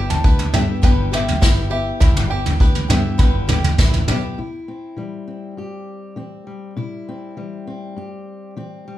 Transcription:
Already playing: fingered electric bass G1, twelve-string acoustic guitar G3 B3 E4 G4, five-string banjo E4 G4, upright piano G5
0.10 upright piano A5, floor tom
0.23 fingered electric bass D2, twelve-string acoustic guitar G3 B3 E4 G4, five-string banjo B4, kick
0.39 floor tom
0.53 fingered electric bass G2, twelve-string acoustic guitar G3 B3 E4 G4, five-string banjo E5, upright piano G5, floor tom, mid tom
0.82 fingered electric bass G1, twelve-string acoustic guitar G2 D3 G3 B3 E4 G4, five-string banjo B4, upright piano G5, kick, floor tom
1.12 twelve-string acoustic guitar G3 B3 E4 G4, five-string banjo G4, upright piano E5, mid tom
1.28 floor tom
1.41 fingered electric bass G1, twelve-string acoustic guitar G3 B3 E4 G4, five-string banjo E4, kick, snare
1.70 twelve-string acoustic guitar G3 B3 E4 G4, five-string banjo G4, upright piano E5
2.00 fingered electric bass G1, twelve-string acoustic guitar G2 D3 G3 B3 E4 G4, five-string banjo E4, kick, floor tom
2.17 mid tom
2.28 twelve-string acoustic guitar G3 B3 E4 G4, five-string banjo G4, upright piano G5
2.46 floor tom
2.58 fingered electric bass D2, twelve-string acoustic guitar G3 B3 E4 G4, five-string banjo B4, kick
2.75 floor tom
2.88 fingered electric bass G2, twelve-string acoustic guitar G3 B3 E4 G4, five-string banjo E5, floor tom, mid tom
3.18 fingered electric bass G1, twelve-string acoustic guitar G2 D3 G3 B3 E4 G4, five-string banjo B4, upright piano B5, kick, floor tom
3.48 twelve-string acoustic guitar G3 B3 E4 G4, five-string banjo G4, floor tom, mid tom
3.64 floor tom
3.77 fingered electric bass A1, twelve-string acoustic guitar G3 B3 E4 G4, five-string banjo E4, kick, snare, floor tom
3.93 floor tom
4.08 fingered electric bass B1, twelve-string acoustic guitar G3 B3 E4 G4, five-string banjo G4, mid tom
4.38 steel-string acoustic guitar C3 E4
4.68 steel-string acoustic guitar C4
4.97 steel-string acoustic guitar E3 G3
5.28 steel-string acoustic guitar C4
5.57 steel-string acoustic guitar G2 G4
6.16 steel-string acoustic guitar E3 C4
6.47 steel-string acoustic guitar G3
6.77 steel-string acoustic guitar C3 E4
7.09 steel-string acoustic guitar C4
7.37 steel-string acoustic guitar E3 G3
7.67 steel-string acoustic guitar C4
7.96 steel-string acoustic guitar G2 G4
8.57 steel-string acoustic guitar E3 C4
8.88 steel-string acoustic guitar G3

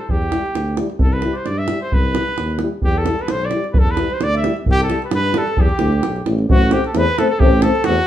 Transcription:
0.00 cornet A4
0.08 tuba E2, cornet G4, davul low
0.22 davul high
0.31 trombone G3, euphonium E4, davul high
0.46 davul high
0.54 tuba D2, davul high
0.68 davul high
0.77 trombone G3, euphonium E4, davul high
0.90 davul high
0.99 tuba C2, cornet A4, davul low
1.13 cornet B4, davul high
1.22 trombone G3, euphonium E4, davul high
1.33 cornet C5 D5, davul high
1.46 tuba G2, cornet D5, davul high
1.58 cornet E5, davul high
1.68 trombone G3, euphonium E4, davul high
1.82 cornet C5, davul high
1.92 tuba C2, flugelhorn B4, cornet B4, davul low
2.05 davul high
2.15 trombone G3, euphonium E4, davul high
2.28 davul high
2.38 tuba D#2, davul high
2.50 davul high
2.59 trombone G3, euphonium E4, davul high
2.82 tuba E2, cornet G4, davul low
2.86 flugelhorn G4
2.95 flugelhorn A4, cornet A4, davul high
3.06 trombone G3, euphonium E4, davul high
3.19 flugelhorn B4, cornet B4, davul high
3.28 tuba B1, flugelhorn C5, cornet C5, davul high
3.41 flugelhorn D5, cornet D5, davul high
3.51 trombone G3, euphonium E4, davul high
3.64 davul high
3.73 tuba E2, flugelhorn B4, cornet B4, davul low
3.78 flugelhorn A4, cornet A4
3.87 flugelhorn B4, cornet B4, davul high
3.97 trombone G3, euphonium E4, davul high
4.10 flugelhorn C5, cornet C5, davul high
4.21 tuba D2, flugelhorn D5, cornet D5, davul high
4.34 flugelhorn E5, cornet E5, davul high
4.43 trombone G3, euphonium E4, davul high
4.57 davul high
4.66 tuba C2, flugelhorn G4, davul low
4.72 cornet G4
4.79 flugelhorn A4, davul high
4.83 cornet A4
4.89 trombone G3, euphonium E4, davul high
5.02 flugelhorn B4, cornet B4, davul high
5.11 tuba G2, flugelhorn B4, davul high
5.15 cornet B4
5.24 davul high
5.33 trombone G3, euphonium E4, flugelhorn A4, davul high
5.38 cornet A4
5.47 davul high
5.57 tuba E2, flugelhorn G4, davul low
5.61 cornet G4
5.69 davul high
5.79 tuba D2, trombone G3, euphonium E4, davul high
5.92 davul high
6.03 tuba B1, davul high
6.16 davul high
6.25 tuba A1, trombone G3, euphonium E4, davul high
6.38 davul high
6.48 tuba A1, trombone A3, euphonium C4, flugelhorn F#4, cornet F#4, davul low
6.71 trombone A3, euphonium C4, cornet G4, flugelhorn G4, davul high
6.84 flugelhorn A4, cornet A4, davul high
6.94 tuba E2, trombone A3, euphonium C4, flugelhorn B4, davul high
6.98 cornet B4
7.17 trombone A3, euphonium C4, cornet A4, flugelhorn A4, davul high
7.30 cornet A4, flugelhorn A4
7.39 tuba A1, trombone A3, euphonium C4, flugelhorn G4, cornet G4, davul low
7.62 trombone A3, euphonium C4, cornet A4, flugelhorn A4, davul high
7.75 davul high
7.84 tuba E2, trombone A3, euphonium C4, cornet F#4, davul high
7.88 flugelhorn F#4

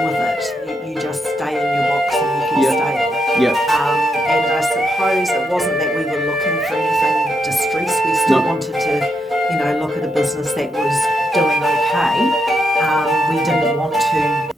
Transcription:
Already playing: quena F5
0.09 charango A4 C5 F5, quena F5
0.24 charango C5 F5
0.37 charango A4 C5 F5
0.67 charango A4 C5 F5
0.82 charango C5 F5
0.95 charango A4 C5 F5
1.24 charango A4 C5 F5
1.39 charango C5 F5
1.45 quena G5
1.53 charango A4 C5 F5, quena F5
1.82 charango A4 C5 F5
1.97 charango C5 F5
2.10 charango G4 A#4 D5 G5 A#5, quena A#5
2.14 quena A5
2.40 charango A#4 D5 G5 A#5
2.55 charango A#4 D5 A#5
2.68 charango A#4 D5 G5 A#5, quena A5
2.73 quena G5
2.96 charango A#4 G5, quena F5
3.00 charango D5 A#5
3.11 charango A#4 D5 A#5, quena G5
3.27 charango G4 A#4 D5 G5 A#5
3.54 charango A#4 G5, quena A#5
3.58 charango D5 A#5
3.68 charango D5 A#5, quena A5
3.72 charango A#4
3.76 quena A#5
3.84 charango A#4 D5 G5 A#5, quena A5
4.14 charango A#4 D5 G5 A#5, quena G5
4.26 charango D5 A#5, quena F5
4.30 charango A#4
4.42 charango A#4 D5 F5
4.70 charango A#4 D5 F5, quena G5
4.86 charango D5 F5
4.99 charango A#4 D5 F5
5.28 charango A#4 D5 F5, quena F5
5.43 charango D5 F5
5.50 quena F5
5.58 charango A4 D5 F5, quena D5
5.86 charango A4 D5 F5
6.00 charango D5 F5
6.06 quena F5
6.14 charango A4 D5 F5, quena D5
6.42 charango A4 D5 F5
6.57 charango D5 F5
6.71 charango A4 C5 F5, quena A5
7.00 charango A4 C5 F5
7.15 charango C5 F5
7.27 charango A4 C5 F5, quena G5
7.59 charango A4 C5 F5
7.73 charango C5 F5
7.87 charango A4 C5 F5, quena A5
8.16 charango A4 C5 F5
8.31 charango C5 F5
8.44 charango A4 C5 F5
8.73 charango A4 C5 F5, quena G5
8.88 charango C5 F5
9.00 charango A4 C5 F5, quena F5
9.29 charango A4 C5 F5, quena F5
9.44 charango C5 F5
9.60 charango A4 C5 F5
9.88 charango A4 C5 F5
10.02 charango C5 F5
10.15 charango A4 C5 F5
10.45 charango A4 C5 F5
10.58 charango C5 F5
10.73 charango A4 C5 F5, quena A5
11.02 charango A4 C5 F5
11.18 charango C5 F5
11.33 charango G4 A#4 D5 G5 A#5, quena G5
11.61 charango A#4 D5 G5 A#5, quena A5
11.75 charango A#4 D5 A#5
11.89 charango A#4 D5 G5 A#5, quena A#5
12.17 charango A#4 D5 G5 A#5
12.32 charango A#4 D5 A#5
12.47 charango G4 A#4 D5 G5 A#5, quena G5
12.75 charango A#4 D5 G5 A#5
12.89 charango A#4 D5 A#5
13.04 charango A#4 D5 G5 A#5, quena A5
13.32 charango A#4 D5 G5 A#5
13.37 quena G5
13.47 charango A#4 D5 A#5, quena F5
13.61 charango A#4 D5 F5, quena F5
13.90 charango A#4 D5 F5, quena A5
14.06 charango D5 F5
14.21 charango A#4 D5 F5
14.48 charango A#4

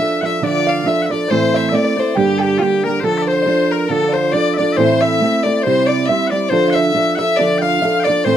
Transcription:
Already playing: five-string banjo E5, bagpipes E5, fiddle E5
0.00 steel-string acoustic guitar F3 D4 F4 A4
0.21 steel-string acoustic guitar F3 D4 F4, five-string banjo E5, fiddle E5, bagpipes F#5
0.25 steel-string acoustic guitar A4, bagpipes E5
0.42 steel-string acoustic guitar D3 F3 D4 F4 A4, five-string banjo D5, bagpipes D5, fiddle D5
0.67 five-string banjo F5, fiddle F5
0.84 steel-string acoustic guitar F3 D4 F4 A4, bagpipes E5, five-string banjo E5, fiddle E5
1.02 bagpipes E5 F#5
1.10 steel-string acoustic guitar F3 D4 F4 A4, five-string banjo D5, bagpipes D5, fiddle D5
1.28 steel-string acoustic guitar A2 E3 A3 C4 E4, five-string banjo C5, fiddle C5, bagpipes C5
1.32 steel-string acoustic guitar A4
1.54 five-string banjo E5, fiddle E5
1.69 steel-string acoustic guitar A3, five-string banjo D5, bagpipes E5
1.74 steel-string acoustic guitar C4 E4 A4, bagpipes D5, fiddle D5, five-string banjo D5
1.84 five-string banjo D5
1.96 steel-string acoustic guitar A3 C4 E4 A4, five-string banjo C5, fiddle C5
2.15 steel-string acoustic guitar G2 D3 G3 A#3 D4 G4, five-string banjo G4, bagpipes G4, fiddle G4
2.38 five-string banjo G4, bagpipes G4 A4, fiddle A4
2.44 fiddle G4
2.58 steel-string acoustic guitar G3 A#3 D4, fiddle F4, five-string banjo G4, bagpipes A4
2.62 bagpipes G4, fiddle G4, steel-string acoustic guitar G4
2.84 steel-string acoustic guitar G3 A#3 D4, five-string banjo A#4, bagpipes A#4, fiddle A#4
2.88 steel-string acoustic guitar G4
3.00 steel-string acoustic guitar D3 F3 D4, five-string banjo A4, fiddle A4, bagpipes C5
3.04 steel-string acoustic guitar F4 A4, bagpipes A4
3.18 bagpipes E5
3.22 bagpipes D5
3.27 five-string banjo C5, bagpipes C5, fiddle C5
3.42 five-string banjo D5
3.46 steel-string acoustic guitar F3 D4 F4 A4, five-string banjo C5
3.71 five-string banjo A#4, fiddle A#4, bagpipes A#4
3.88 steel-string acoustic guitar D3 F3 D4 F4 A4, fiddle A4, five-string banjo A4, bagpipes A4
3.96 five-string banjo A4
4.04 five-string banjo A4
4.09 fiddle C5, five-string banjo D5
4.14 bagpipes C5, five-string banjo C5
4.32 steel-string acoustic guitar F3 D4 F4, fiddle D5, bagpipes D5, five-string banjo D5
4.37 steel-string acoustic guitar A4
4.54 fiddle D5, bagpipes D5 E5
4.59 steel-string acoustic guitar F3 D4 F4 A4, five-string banjo D5
4.73 fiddle C5, bagpipes E5
4.77 steel-string acoustic guitar A2 E3 A3 C4 E4 A4, bagpipes C5, five-string banjo C5
5.01 fiddle E5, bagpipes E5, five-string banjo E5
5.21 steel-string acoustic guitar A3 C4 E4 A4
5.43 steel-string acoustic guitar A3 C4, fiddle D5, bagpipes D5, five-string banjo D5
5.48 steel-string acoustic guitar E4 A4
5.62 steel-string acoustic guitar G3, fiddle C5, bagpipes C5, five-string banjo C5
5.66 steel-string acoustic guitar C3 C4 E4 C5
5.86 fiddle D5, bagpipes D5, five-string banjo D5
6.06 steel-string acoustic guitar G3, fiddle E5, bagpipes E5, five-string banjo E5
6.10 steel-string acoustic guitar C4 E4 C5
6.27 fiddle D5, bagpipes D5 F#5
6.31 steel-string acoustic guitar G3 C4 E4 C5, five-string banjo D5
6.49 steel-string acoustic guitar D3 F3 D4 F4, fiddle C5, bagpipes C5, five-string banjo C5
6.53 steel-string acoustic guitar A4
6.68 five-string banjo F5, bagpipes F#5
6.73 fiddle E5, bagpipes E5, five-string banjo E5
6.94 steel-string acoustic guitar F3 D4 F4 A4
7.15 steel-string acoustic guitar F3, fiddle E5, five-string banjo E5, bagpipes E5 F#5
7.20 steel-string acoustic guitar D4 F4 A4
7.36 steel-string acoustic guitar D3 F3 D4, fiddle D5, bagpipes D5, five-string banjo D5
7.40 steel-string acoustic guitar F4 A4
7.58 fiddle F5, bagpipes F5 G5, five-string banjo F5
7.82 steel-string acoustic guitar F3 D4 F4 A4, five-string banjo E5
8.00 bagpipes D5 G5
8.05 steel-string acoustic guitar F3, fiddle D5, five-string banjo D5
8.09 steel-string acoustic guitar D4 F4 A4
8.24 steel-string acoustic guitar A2 E3 A3 C4 E4 A4, fiddle C5, bagpipes C5, five-string banjo C5

